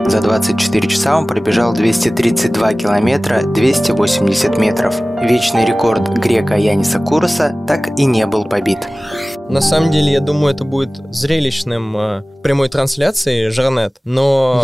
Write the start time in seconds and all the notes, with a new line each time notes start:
0.05 G2 A#3 G4
1.51 F3 G3 A#3
2.28 F3 G3 A#3
3.03 G2
3.36 D3 G4
3.73 A#3 D5
4.08 C5
4.45 A#3 A4 A#4 D5
4.81 D#5
5.17 F5
5.55 G5
5.59 D4 A#4 D5
5.98 G2
6.39 D3
6.80 A#3
7.24 F4
7.69 D4
8.13 G5
8.61 F5
9.11 F4 D5
9.50 G2
9.55 D3
9.60 G3 G5
9.65 D4
9.71 A#4
9.77 F5